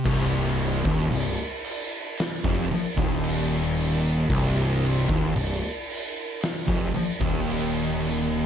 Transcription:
<<
  \new Staff \with { instrumentName = "Distorted electric guitar" } { \clef bass \time 4/4 \key c \minor \tempo 4 = 57 c,8. ees,16 c,16 r4 f,16 r16 ees,4~ ees,16 | c,8. ees,16 c,16 r4 f,16 r16 ees,4~ ees,16 | }
  \new Staff \with { instrumentName = "Distorted electric guitar" } { \clef bass \time 4/4 \key c \minor c,8. ees,16 c,16 r4 f,16 r16 ees,4~ ees,16 | c,8. ees,16 c,16 r4 f,16 r16 ees,4~ ees,16 | }
  \new Staff \with { instrumentName = "Picked electric bass" } { \clef bass \time 4/4 \key c \minor c,,8. ees,,16 c,,16 r4 f,,16 r16 ees,,4~ ees,,16 | c,,8. ees,,16 c,,16 r4 f,,16 r16 ees,,4~ ees,,16 | }
  \new DrumStaff \with { instrumentName = "Drums" } \drummode { \time 4/4 <cymc bd>8 cymc16 <bd sn>16 cymc8 cymc8 <cymc sn>16 bd16 cymc16 bd16 cymc8 cymc8 | <cymc bd>8 cymc16 <bd sn>16 cymc8 cymc8 <cymc sn>16 bd16 cymc16 bd16 cymc8 cymc8 | }
>>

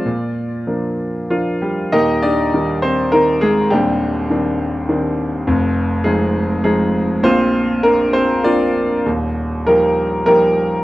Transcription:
<<
  \new Staff \with { instrumentName = "Grand piano" } { \time 3/4 \key ees \major \tempo 4 = 100 <f' d''>2 f'8 <g g'>8 | <ees' g' bes' ees''>8 <d' g' d''>4 <c' c''>8 bes'8 <aes aes'>8 | <g c' d' g'>2 r4 | r4 <ees' aes'>4 <ees' aes'>4 |
<c' f' c''>4 bes'8 <c' c''>8 <f' d''>8. r16 | r4 <bes g' bes'>4 <bes g' bes'>4 | }
  \new Staff \with { instrumentName = "Grand piano" } { \clef bass \time 3/4 \key ees \major bes,4 <f bes d'>4 <f bes d'>4 | <ees,, ees,>4 <ees g bes>4 <ees bes ees'>4 | <ees,, ees,>4 <ees c' d'>4 <ees c' d'>4 | <f,, f,>4 <f aes>4 <f aes>4 |
<bes,, bes,>4 <bes c' d'>4 <bes c' d'>4 | <ees,, ees,>4 <f g ees'>4 <f g ees'>4 | }
>>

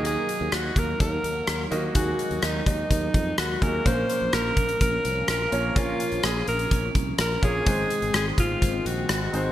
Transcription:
<<
  \new Staff \with { instrumentName = "Alto saxophone" } { \time 4/4 \key ees \dorian \tempo 4 = 126 aes'4 ges'8 bes'8 bes'4. r8 | ges'4 ees'8 ees'4. ges'8 bes'8 | c''4 bes'4 bes'4 bes'4 | f'4 aes'8 bes'4 r8 bes'8 aes'8~ |
aes'4 aes'8 f'4 ges'4. | }
  \new Staff \with { instrumentName = "Grand piano" } { \time 4/4 \key ees \dorian <bes ees' ges' ees''>4. r2 <bes ees' ges' ees''>8 | <bes ees' ges' aes'>2 r4. <bes ees' ges' aes'>8 | <bes des' f' bes'>2 r4. <bes des' f' des''>8 | <bes des' f' bes'>2 r4. <bes des' f' des''>8 |
<aes c' ees' c''>2 r4. <aes c' ees' c''>8 | }
  \new Staff \with { instrumentName = "Grand piano" } { \clef bass \time 4/4 \key ees \dorian ees4 r2 r8 ees8~ | ees4 r2. | bes,4. r2 r8 | bes,4. r2 r8 |
aes,4. r2 r8 | }
  \new Staff \with { instrumentName = "Analog synth pad" } { \time 4/4 \key ees \dorian << { bes2.~ bes8 aes8~ | aes1 | <bes des'>1~ | <bes des'>1 |
<aes c'>1 | } \\ { <ges ees'>1~ | <ges ees'>1 | f1~ | f1 |
ees1 | } >> }
  \new Staff \with { instrumentName = "Fretless electric bass" } { \clef bass \time 4/4 \key ees \dorian ees,8 r16 ees,16 ees,8 ees,8 ees,8 ees,8 ees,8 ees,8 | ees,8 r16 ees,16 ees,8 ees,8 ees,8 f,8 ees,8 ees,8 | bes,,8 r16 bes,,16 bes,,8 bes,,8 bes,,8 c,8 bes,,8 bes,,8 | bes,,8 r16 bes,,16 bes,,8 bes,,8 bes,,8 c,8 bes,,8 bes,,8 |
aes,,8 r16 aes,,16 aes,,8 aes,,8 aes,,8 bes,,8 aes,,8 aes,,8 | }
  \new DrumStaff \with { instrumentName = "Drums" } \drummode { \time 4/4 hh8 hh8 <hh ss>8 <hh bd>8 <hh bd>8 hh8 <hh ss>8 hh8 | <hh bd>8 hh16 hh16 <hh ss>8 <hh bd>8 <hh bd>8 <hh bd>8 <hh ss>8 <hh bd>8 | <hh bd>8 hh8 <hh ss>8 <hh bd>16 hh16 <hh bd>8 hh8 <hh ss>8 hh8 | <hh bd>8 hh16 hh16 <hh ss>8 hh16 hh16 <hh bd>8 <hh bd>8 <hh ss>8 <hh bd>8 |
<hh bd>8 hh16 hh16 <hh ss>8 <hh bd>8 <hh bd>8 hh8 <hh ss>8 hh8 | }
>>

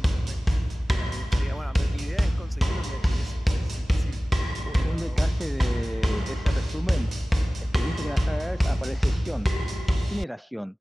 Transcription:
\new DrumStaff \with { instrumentName = "Drums" } \drummode { \time 4/4 \tempo 4 = 70 <hh bd>16 hh16 <hh bd>16 hh16 <hh bd ss>16 hh16 <hh bd>8 <hh bd>16 hh16 <hh bd>8 <hh bd ss>16 hh16 <hho bd>16 hh16 | <hh bd>16 hh16 <hh bd>16 hh16 <hh bd ss>16 hh16 <hh bd>16 hh16 <hh bd>16 hh16 <hh bd ss>16 hh16 <hh bd ss>16 hh16 <hho bd>16 hh16 | <hh bd>16 hh16 <hh bd>16 hh16 <hh bd ss>16 hh16 <hh bd>16 hh16 <hh bd>16 hh16 <hh bd>16 hh16 <hh bd ss>16 hh16 <hho bd>8 | }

